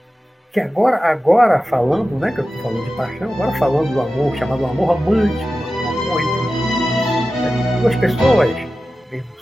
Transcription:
1.65 2.38 E1 soft
1.65 2.38 E2 soft
1.65 1.78 G3 soft
1.65 1.78 E4 soft
1.79 1.93 B3 soft
1.79 1.93 G4 soft
1.92 2.07 G3 soft
1.92 2.06 E4 soft
1.92 2.00 G5 soft
2.06 2.20 B3 soft
2.06 2.20 G4 soft
2.19 2.33 G3 soft
2.19 2.33 E4 soft
2.19 2.47 A5 medium
2.34 2.48 B3 soft
2.34 2.48 G4 soft
2.47 3.19 E1 soft
2.47 3.19 E2 soft
2.47 2.61 G3 soft
2.47 2.61 E4 soft
2.47 3.24 B4 soft
2.47 2.74 B5 medium
2.62 2.75 B3 soft
2.62 2.75 G4 soft
2.75 2.88 G3 soft
2.75 2.88 E4 soft
2.75 3.02 C6 medium
2.89 3.02 B3 soft
2.89 3.02 G4 soft
3.02 3.16 G3 soft
3.02 3.16 E4 soft
3.02 3.10 B5 medium
3.16 3.29 B3 soft
3.16 3.29 G4 soft
3.28 3.99 C2 medium
3.28 4.00 C2 soft
3.28 3.41 G3 soft
3.28 3.41 E4 soft
3.28 4.07 C5 soft
3.28 3.81 A5 medium
3.43 3.56 C4 soft
3.43 3.56 G4 soft
3.56 3.69 G3 soft
3.56 3.69 E4 soft
3.69 3.82 C4 soft
3.69 3.82 G4 soft
3.81 3.95 G3 soft
3.81 3.95 E4 soft
3.81 4.08 G5 medium
3.96 4.09 C4 soft
3.96 4.09 G4 soft
4.07 4.79 C#2 medium
4.07 4.21 C#4 soft
4.07 4.21 F#4 soft
4.07 4.88 A#4 medium
4.07 4.86 E5 medium
4.21 4.35 A#3 soft
4.21 4.35 E4 soft
4.34 4.48 C#4 soft
4.34 4.48 F#4 soft
4.48 4.62 A#3 soft
4.48 4.61 E4 soft
4.62 4.74 C#4 soft
4.62 4.74 F#4 soft
4.74 4.88 A#3 soft
4.74 4.88 E4 soft
4.87 5.59 D#2 medium
4.87 5.00 D#4 medium
4.87 5.00 F#4 medium
4.87 6.47 B4 medium
5.01 5.14 B3 soft
5.01 5.13 D#4 soft
5.14 5.27 D#4 medium
5.14 5.28 F#4 soft
5.14 5.40 G5 medium
5.28 5.42 B3 soft
5.28 5.40 D#4 medium
5.41 5.53 D#4 medium
5.41 5.54 F#4 soft
5.41 5.68 A5 medium
5.55 5.68 B3 medium
5.55 5.68 D#4 medium
5.68 6.40 E1 medium
5.68 6.40 E2 medium
5.68 5.81 G3 medium
5.68 5.81 G4 medium
5.68 5.96 B5 loud
5.82 5.95 B3 medium
5.82 5.95 E4 medium
5.95 6.09 G3 medium
5.95 6.09 G4 medium
5.95 6.48 C6 loud
6.09 6.23 B3 medium
6.09 6.23 E4 medium
6.22 6.35 G3 medium
6.22 6.35 G4 medium
6.36 6.49 B3 medium
6.36 6.49 E4 medium
6.49 7.23 B1 medium
6.49 7.23 B2 medium
6.49 6.63 B3 medium
6.49 6.63 E4 medium
6.49 7.31 E5 medium
6.49 7.04 B5 loud
6.63 6.77 A3 medium
6.63 6.77 F#4 medium
6.77 6.92 B3 medium
6.77 6.91 E4 medium
6.91 7.05 A3 medium
6.91 7.05 F#4 medium
7.05 7.18 B3 medium
7.05 7.18 E4 medium
7.05 7.33 A5 loud
7.20 7.34 A3 medium
7.20 7.34 F#4 medium
7.33 8.09 B1 medium
7.33 8.09 B2 medium
7.33 7.46 B3 medium
7.33 7.46 D#4 medium
7.33 7.75 D#5 medium
7.33 8.17 F#5 medium
7.48 7.62 A3 medium
7.48 7.62 F#4 medium
7.62 7.76 B3 medium
7.62 7.76 D#4 medium
7.76 7.90 A3 medium
7.76 7.90 F#4 medium
7.90 8.04 B3 medium
7.90 8.04 D#4 medium
8.04 8.19 A3 medium
8.04 8.19 F#4 medium
8.18 8.50 E1 medium
8.18 8.50 E2 medium
8.18 8.50 B3 medium
8.18 8.50 E4 medium
8.18 8.50 G4 medium
8.18 8.50 B4 medium
8.18 8.50 E5 loud

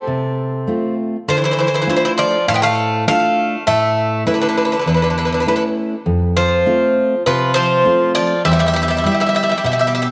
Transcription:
0.00 0.94 C3 medium
0.00 0.93 A4 medium
0.07 0.65 C3 medium
0.67 1.15 A3 soft
0.67 1.16 C4 soft
0.67 1.16 F4 medium
1.28 1.86 D3 medium
1.28 1.35 F3 medium
1.28 1.36 C5 medium
1.37 1.43 E3 soft
1.37 1.43 C5 soft
1.44 1.50 E3 medium
1.44 1.51 C5 medium
1.51 1.57 E3 medium
1.51 1.59 C5 medium
1.58 1.65 E3 medium
1.58 1.66 C5 medium
1.67 1.73 E3 soft
1.67 1.74 C5 medium
1.74 1.80 E3 soft
1.74 1.81 C5 medium
1.81 1.88 E3 soft
1.81 1.88 C5 medium
1.87 1.96 E3 medium
1.87 2.35 A3 medium
1.87 2.35 D4 soft
1.87 2.35 F4 medium
1.87 1.95 C5 medium
1.96 2.03 E3 soft
1.96 2.03 C5 medium
2.05 2.11 E3 medium
2.05 2.11 C5 medium
2.18 2.45 F3 medium
2.18 2.48 D5 loud
2.48 3.05 A2 medium
2.48 2.54 A3 medium
2.48 2.54 F5 loud
2.54 2.61 B3 medium
2.54 2.62 G5 medium
2.62 3.04 A3 medium
2.62 3.05 F5 loud
3.07 3.55 A3 soft
3.07 3.63 A3 medium
3.07 3.55 D4 soft
3.07 3.55 F4 soft
3.07 3.63 F5 loud
3.67 4.25 A2 medium
3.67 4.23 A3 medium
3.67 4.26 E5 medium
4.26 4.34 E3 medium
4.26 4.74 A3 soft
4.26 4.74 C#4 soft
4.26 4.75 E4 medium
4.26 4.33 B4 medium
4.34 4.41 D3 soft
4.34 4.40 B4 soft
4.41 4.48 D3 medium
4.41 4.47 B4 medium
4.49 4.56 D3 soft
4.49 4.56 B4 soft
4.57 4.63 D3 soft
4.57 4.64 B4 medium
4.65 4.72 D3 soft
4.65 4.71 B4 medium
4.72 4.80 D3 soft
4.72 4.78 B4 medium
4.79 4.87 D3 soft
4.79 4.86 B4 soft
4.86 5.44 E2 medium
4.86 4.95 D3 soft
4.86 4.93 B4 soft
4.94 5.02 D3 soft
4.94 5.01 B4 soft
5.02 5.09 D3 soft
5.02 5.09 B4 medium
5.10 5.17 D3 soft
5.10 5.16 B4 soft
5.18 5.25 D3 soft
5.18 5.24 B4 soft
5.25 5.33 D3 soft
5.25 5.31 B4 soft
5.32 5.40 D3 soft
5.32 5.39 B4 soft
5.40 5.47 D3 soft
5.40 5.47 B4 soft
5.46 5.55 D3 soft
5.46 5.94 A3 soft
5.46 5.94 C#4 soft
5.46 5.95 E4 medium
5.46 5.55 B4 medium
5.56 5.63 D3 soft
5.56 5.62 B4 medium
6.06 6.64 F2 medium
6.37 7.22 F3 medium
6.37 7.22 C5 medium
6.66 7.14 A3 medium
6.66 7.14 C4 medium
6.66 7.14 F4 medium
7.26 7.84 C3 medium
7.26 7.54 F3 medium
7.26 7.54 B4 medium
7.54 8.11 F3 medium
7.54 8.15 C5 loud
7.85 8.33 A3 soft
7.85 8.33 C4 soft
7.85 8.33 F4 medium
8.15 8.43 F3 medium
8.15 8.43 D5 medium
8.45 9.03 E2 medium
8.45 8.50 G3 medium
8.45 8.52 E5 medium
8.52 8.58 G3 medium
8.52 8.59 E5 medium
8.59 8.65 G3 medium
8.59 8.67 E5 medium
8.66 8.72 G3 medium
8.66 8.75 E5 medium
8.74 8.81 G3 medium
8.74 8.82 E5 medium
8.82 8.87 G3 soft
8.82 8.89 E5 medium
8.88 8.96 G3 medium
8.88 8.97 E5 medium
8.97 9.03 G3 soft
8.97 9.05 E5 medium
9.04 9.10 G3 soft
9.04 9.52 G3 soft
9.04 9.53 B3 soft
9.04 9.53 E4 medium
9.04 9.13 E5 medium
9.12 9.19 G3 soft
9.12 9.20 E5 medium
9.20 9.25 G3 medium
9.20 9.28 E5 medium
9.26 9.33 G3 soft
9.26 9.35 E5 medium
9.35 9.41 G3 medium
9.35 9.42 E5 medium
9.43 9.48 G3 soft
9.43 9.50 E5 medium
9.49 9.56 G3 medium
9.49 9.57 E5 medium
9.58 9.63 G3 soft
9.58 9.65 E5 medium
9.64 10.11 B2 medium
9.64 9.70 G3 medium
9.64 9.72 E5 medium
9.72 9.78 G3 medium
9.72 9.79 E5 medium
9.79 9.86 G3 medium
9.79 9.87 E5 medium
9.87 9.93 G3 medium
9.87 9.93 E5 medium
9.95 10.01 G3 medium
9.95 10.01 E5 medium
10.02 10.09 G3 medium
10.02 10.10 E5 medium

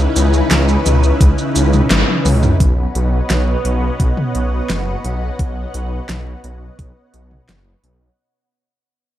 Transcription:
0.00 2.56 C#3 medium
0.00 2.56 C#4 medium
0.00 2.56 D#4 medium
0.00 2.56 E4 medium
0.00 2.56 B4 medium
0.16 0.42 C#2 medium
0.16 closed hi-hat medium
0.16 shaker medium
0.33 shaker soft
0.51 0.77 C#2 loud
0.51 snare loud
0.51 clap loud
0.51 closed hi-hat medium
0.51 shaker soft
0.68 shaker soft
0.86 1.12 C#2 medium
0.86 closed hi-hat medium
0.86 mid tom medium
0.86 shaker medium
1.03 shaker soft
1.21 1.34 C#2 medium
1.21 kick loud
1.21 closed hi-hat loud
1.21 shaker soft
1.38 shaker soft
1.56 1.82 C#2 medium
1.56 closed hi-hat medium
1.56 shaker medium
1.73 mid tom medium
1.73 shaker soft
1.91 2.04 G#1 medium
1.91 snare loud
1.91 clap loud
1.91 closed hi-hat loud
1.91 high tom medium
1.91 shaker soft
2.08 high tom medium
2.25 2.51 C#2 medium
2.25 open hi-hat medium
2.25 mid tom medium
2.25 shaker medium
2.43 mid tom medium
2.43 shaker soft
2.60 2.86 B1 medium
2.60 8.14 B3 medium
2.60 8.14 B4 medium
2.60 8.14 C#5 medium
2.60 8.14 D#5 medium
2.60 8.14 F#5 medium
2.60 kick loud
2.60 closed hi-hat medium
2.95 3.21 B1 medium
2.95 closed hi-hat medium
3.30 3.56 B1 loud
3.30 snare loud
3.30 closed hi-hat medium
3.65 3.91 B1 medium
3.65 closed hi-hat medium
4.00 4.13 B1 medium
4.00 kick loud
4.00 closed hi-hat loud
4.17 mid tom medium
4.35 4.61 B1 medium
4.35 closed hi-hat medium
4.70 4.96 F#1 medium
4.70 snare loud
4.70 closed hi-hat medium
5.04 5.30 B1 medium
5.04 closed hi-hat medium
5.39 5.65 B1 loud
5.39 kick loud
5.39 closed hi-hat medium
5.74 6.00 B1 medium
5.74 closed hi-hat medium
6.09 6.35 B1 loud
6.09 snare loud
6.09 closed hi-hat medium
6.44 6.70 B1 medium
6.44 closed hi-hat medium
6.79 6.92 B1 medium
6.79 kick loud
6.79 closed hi-hat medium
7.14 7.40 B1 medium
7.14 closed hi-hat medium
7.31 mid tom medium
7.48 7.75 F#1 medium
7.48 snare loud
7.48 closed hi-hat medium
7.83 8.09 B1 medium
7.83 closed hi-hat medium

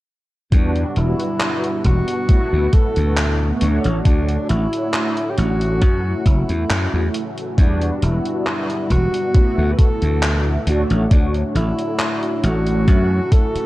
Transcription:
0.51 0.83 E2 medium
0.51 2.20 G3 medium
0.51 2.20 B3 medium
0.51 0.99 D4 medium
0.51 2.21 D4 medium
0.51 2.21 F#4 medium
0.51 kick loud
0.51 closed hi-hat medium
0.76 closed hi-hat soft
0.96 1.13 E1 medium
0.96 1.85 E4 medium
0.96 closed hi-hat medium
1.20 closed hi-hat soft
1.40 clap loud
1.40 closed hi-hat medium
1.64 closed hi-hat soft
1.84 2.01 E1 medium
1.84 2.75 F#4 loud
1.84 kick medium
1.84 closed hi-hat medium
2.08 closed hi-hat medium
2.27 3.52 A3 medium
2.27 3.53 B3 medium
2.27 3.53 E4 medium
2.27 3.54 F#4 medium
2.27 muted slap bass stroke soft
2.27 kick loud
2.27 closed hi-hat medium
2.53 2.67 D2 medium
2.73 3.61 A4 loud
2.73 kick loud
2.73 closed hi-hat medium
2.96 3.51 D2 medium
2.96 closed hi-hat soft
3.17 clap loud
3.17 closed hi-hat medium
3.60 3.77 D2 medium
3.60 5.73 A3 medium
3.60 5.74 D4 medium
3.60 5.74 F#4 medium
3.60 5.73 C#5 medium
3.60 closed hi-hat medium
3.84 3.99 A1 medium
3.84 closed hi-hat soft
4.05 4.36 D2 medium
4.05 4.47 D4 medium
4.05 kick loud
4.05 closed hi-hat medium
4.29 closed hi-hat soft
4.49 4.66 A1 medium
4.49 5.31 E4 loud
4.49 closed hi-hat medium
4.73 closed hi-hat soft
4.94 clap loud
4.94 closed hi-hat medium
5.17 closed hi-hat soft
5.30 5.39 G4 medium
5.38 5.82 A1 medium
5.38 6.25 F#4 loud
5.38 closed hi-hat medium
5.61 closed hi-hat soft
5.80 6.13 F#2 medium
5.80 7.49 A3 medium
5.80 7.50 C#4 medium
5.80 7.50 E4 medium
5.80 7.51 F#4 medium
5.80 kick loud
5.80 closed hi-hat medium
6.26 6.42 F#1 medium
6.26 7.10 E4 medium
6.26 kick loud
6.26 closed hi-hat medium
6.49 6.64 E2 medium
6.49 closed hi-hat soft
6.70 6.86 F#2 medium
6.70 clap loud
6.70 closed hi-hat medium
6.94 7.08 E2 medium
7.14 closed hi-hat medium
7.38 closed hi-hat medium
7.57 7.89 E2 medium
7.57 9.26 G3 medium
7.57 9.26 B3 medium
7.57 9.27 D4 medium
7.57 8.06 D4 medium
7.57 9.27 F#4 medium
7.57 kick loud
7.57 closed hi-hat medium
7.82 closed hi-hat soft
8.02 8.18 E1 medium
8.02 8.91 E4 medium
8.02 closed hi-hat medium
8.26 closed hi-hat soft
8.47 clap loud
8.47 closed hi-hat medium
8.70 closed hi-hat soft
8.90 9.07 E1 medium
8.90 9.74 F#4 loud
8.90 kick medium
8.90 closed hi-hat medium
9.14 closed hi-hat soft
9.33 10.58 A3 medium
9.33 10.59 B3 medium
9.33 10.59 E4 medium
9.33 10.59 F#4 medium
9.33 muted slap bass stroke soft
9.33 kick loud
9.33 closed hi-hat medium
9.58 9.72 D2 medium
9.72 9.80 B4 medium
9.78 10.67 A4 loud
9.78 kick loud
9.78 closed hi-hat medium
10.02 10.57 D2 medium
10.02 closed hi-hat soft
10.23 clap loud
10.23 closed hi-hat medium
10.66 10.83 D2 medium
10.66 12.79 A3 medium
10.66 12.80 D4 medium
10.66 12.80 F#4 loud
10.66 12.79 C#5 medium
10.66 closed hi-hat medium
10.90 11.05 A1 medium
10.90 closed hi-hat soft
11.11 11.42 D2 medium
11.11 11.27 D4 medium
11.11 kick loud
11.11 closed hi-hat medium
11.34 closed hi-hat soft
11.55 11.71 A1 medium
11.55 12.46 E4 medium
11.55 closed hi-hat medium
11.79 closed hi-hat soft
11.99 clap loud
11.99 closed hi-hat medium
12.23 closed hi-hat soft
12.43 12.88 A1 medium
12.43 13.34 F#4 loud
12.43 closed hi-hat medium
12.67 closed hi-hat soft
12.86 13.19 F#2 medium
12.86 13.65 A3 medium
12.86 13.65 C#4 medium
12.86 13.65 E4 medium
12.86 13.65 F#4 medium
12.86 kick loud
12.86 closed hi-hat medium
13.32 13.65 A4 loud
13.32 kick loud
13.32 closed hi-hat medium
13.55 muted slap bass stroke soft
13.55 closed hi-hat soft

